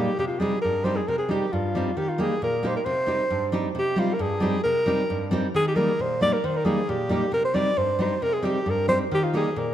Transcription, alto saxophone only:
Already playing: G4
0.19 G4
0.27 F4
0.39 G#4
0.62 A#4
0.84 C5
0.96 G#4
1.08 A#4
1.18 G#4
1.31 G4
1.52 F4
1.97 G4
2.09 F4
2.21 G#4
2.44 A#4
2.67 C5
2.77 A#4
2.85 C5
3.79 G4
4.00 F4
4.13 A#4
4.21 G#4
4.63 A#4
5.56 G#4
5.68 G4
5.76 A#4
6.01 C5
6.22 D5
6.33 A#4
6.45 C5
6.57 A#4
6.65 G#4
6.90 G4
7.33 A#4
7.44 C5
7.55 D5
7.78 C5
8.02 C5
8.23 A#4
8.33 G#4
8.45 G4
8.70 A#4
8.89 C5
9.14 G4
9.24 F4
9.37 G#4
9.58 A#4

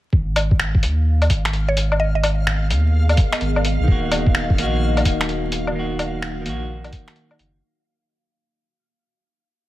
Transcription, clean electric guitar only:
3.84 D#3
3.88 A#3
3.92 F#4
4.55 D#3
4.59 A#3 F#4
5.71 D#3 A#3
5.79 F#4
6.41 D#3 A#3
6.49 F#4

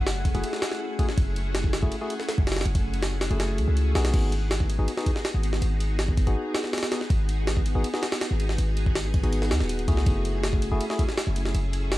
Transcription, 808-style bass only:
Already playing: F#1
0.35 F#1
1.18 F#1
1.83 F#1
2.38 F#1
2.66 F#1
3.31 F#1
3.58 C#2
3.68 C#2
3.95 B1
4.14 G#1
4.79 G#1
5.34 G#1
5.62 G#1
6.27 G#1
7.10 G#1
7.75 G#1
8.31 G#1
8.58 G#1
9.23 G#1
9.51 D#2
9.61 D#1
9.88 C#2
10.07 F#1
10.72 F#1
11.27 F#1
11.55 F#1

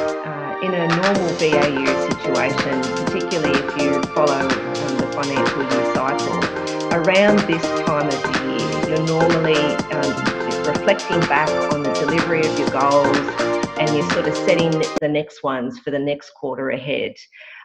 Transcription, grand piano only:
1.15 F3 C4 F4 A4 C5
1.52 F3 C4 F4 A4 C5
1.87 F3 C4 F4 A4 D5
2.24 F3 C4 F4 A4 D#5
2.59 F3 C4 F4 A4 C5
3.07 F3 C4 F4 A4 C5
3.44 F3 C4 F4 A4 C5
3.79 F3 C4 F4 A4 D5
4.16 F3 C4 F4 A4 D#5
4.51 A#2 D4 F4 A#4 C5
4.99 A#2 D4 F4 A#4 C5
5.36 A#2 D4 F4 A#4 C5
5.71 A#2 D4 F4 A#4 D5
6.08 A#2 D4 F4 A#4 F5
6.43 D#3 D#4 G4 A#4 C5
6.91 D#3 D#4 G4 A#4 C5
7.28 D#3 D#4 G4 A#4 C5
7.63 D#3 D#4 G4 A#4 D#5
8.00 D#3 D#4 G4 A#4 F5
8.35 D#3 D#4 G4 A#4 C5
8.83 F3 C4 F4 A4 C5
9.20 F3 C4 F4 A4 C5
9.55 F3 C4 F4 A4 D5
9.92 F3 C4 F4 A4 D#5
10.27 F3 C4 F4 A4 C5
10.75 F3 C4 F4 A4 C5
11.12 F3 C4 F4 A4 C5
11.47 F3 C4 F4 A4 D5
11.84 F3 C4 F4 A4 D#5
12.19 A#2 D4 F4 A#4 C5
12.67 A#2 D4 F4 A#4 C5
13.04 A#2 D4 F4 A#4 C5
13.39 A#2 D4 F4 A#4 D5
13.76 A#2 D4 F4 A#4 F5
14.11 D#3 D#4 G4 A#4 C5
14.59 D#3 D#4 G4 A#4 C5

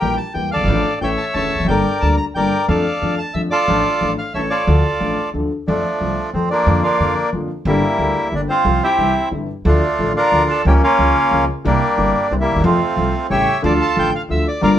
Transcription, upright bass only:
0.02 A#1
0.36 E2
0.56 F#1 G1
0.64 G#1
0.68 A1
1.01 A1
1.35 E1
1.56 E1
1.60 F1
1.65 F#1
1.69 G1
2.02 D2
2.36 G1
2.69 F2
3.02 F2
3.35 F2
3.68 A1
4.01 A1
4.34 A1
4.67 D2
5.01 A1
5.34 D2
5.68 F2
6.01 C2
6.34 F2
6.66 F2
7.00 F2
7.33 F2
7.65 G1
7.99 D2
8.32 G1
8.65 C2
8.98 C2
9.32 G1
9.65 D2
9.99 A1
10.32 D2
10.65 C#2
10.99 C#2
11.32 C#2
11.65 C2
11.98 G1
12.31 C2
12.52 D2 D#2
12.60 E2
12.64 F2
12.97 C2
13.30 A1
13.64 D2
13.97 A1
14.30 D2
14.63 G1

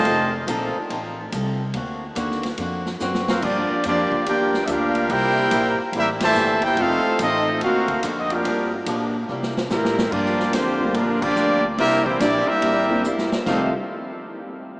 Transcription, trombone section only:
Already playing: C3 D#3 A3
3.28 A#3 C4 F4
3.42 F3 A#3 D4
3.86 F3 A#3 D4
4.27 A#3 D4 G4
4.68 A#3 D4 F4
5.12 A#3 E4 G4
5.94 G3 A#3 E4
6.23 A#2 E3 A3
6.64 A#3 E4 G4
6.79 A3 C4 F4
7.21 A3 C4 D#4
7.63 A#3 C4 F#4
8.32 A#3 D4 F4
9.70 E3 G3 A#4
10.12 F3 A#3 D4
10.53 D3 F3 C4
10.94 D3 F3 A#3
11.22 F3 A#3 D4
11.78 G3 A#3 E4
12.05 E3 G3 C4
12.19 D4
12.47 G3 A#3 E4
13.46 F2 C3 D#3 A3

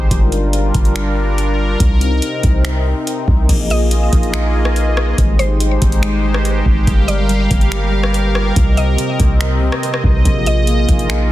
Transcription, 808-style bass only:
Already playing: G#1
0.11 G1
0.75 G1
1.80 C2
2.44 C2
3.28 C2
3.49 A#1
4.13 A#1
5.18 G#1
5.82 G#1
6.66 G#1
6.87 G1
7.51 G1
8.56 C2
9.20 C2
10.04 C2
10.25 A#1
10.89 A#1

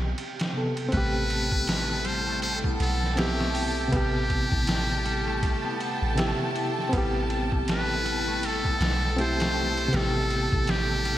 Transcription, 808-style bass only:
Already playing: B1
0.93 A1
2.80 B1
3.92 A1
4.52 A1
6.02 A1
6.93 A1
8.80 B1
9.94 A1
10.53 A1

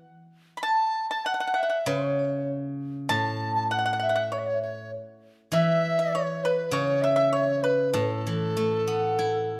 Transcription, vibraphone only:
0.68 A5
1.28 F#5
1.35 A5
1.41 F#5
1.58 E5
1.81 E5
1.88 C#5
2.19 C#5
3.12 A5
3.64 A5
3.74 F#5
3.97 F#5
4.03 E5
4.24 E5
4.32 C#5
4.53 E5
4.64 C#5
5.55 E5
6.07 E5
6.16 C#5
6.46 B4
6.76 C#5
7.05 E5
7.11 C#5
7.18 E5
7.37 C#5
7.66 B4
7.89 B4
7.98 A4

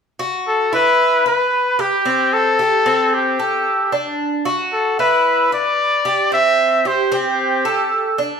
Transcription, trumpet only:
0.48 A4
0.74 B4
1.27 B4
1.81 G4
2.33 A4
3.14 G4
4.73 A4
5.00 B4
5.54 D5
6.34 E5
6.87 C5
7.14 G4

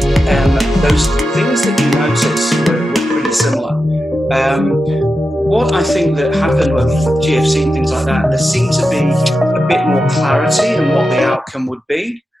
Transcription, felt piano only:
3.53 D5
4.12 C5
4.71 A#4
5.00 G4
5.89 D5
6.47 C5
7.06 A#4
7.35 G4
8.24 D#5
8.82 C#5
9.41 D#5
9.71 F#5
10.59 D#5
11.18 C#5

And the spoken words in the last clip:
um, those things that you notice were, were pretty similar. Um, what I think that happened with, with, GFC and things like that, there seemed to be a bit more clarity in what the outcome would be.